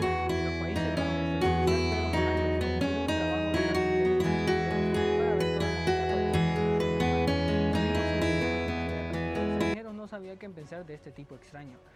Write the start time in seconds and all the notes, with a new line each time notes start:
Already playing: E3
0.02 E2 F#4
0.29 E4
0.76 E3 D#4
0.97 C#4
1.41 E2 F#3 B3 F#4
1.67 E4
1.92 B3
2.13 F#3 D#4
2.37 B3
2.61 B3
2.81 E2 C#4
3.08 D#4
3.54 F#3 E4
3.74 F#4
4.05 B3
4.20 E2 E3 E4
4.25 G#3 B3
4.47 F#4
4.71 G#3
4.94 E3 G#4
5.40 B4
5.60 E2 E4
5.87 F#4
6.09 G#3
6.33 E3 G#4
6.56 G#3
6.80 B4
7.00 E2 B3
7.27 C#4
7.48 G#3
7.73 E3 D#4
7.95 E4
8.21 E4
8.41 E2 B3
8.68 B3
8.89 B3
9.13 E3 B3
9.35 G#3
9.60 E4 G#4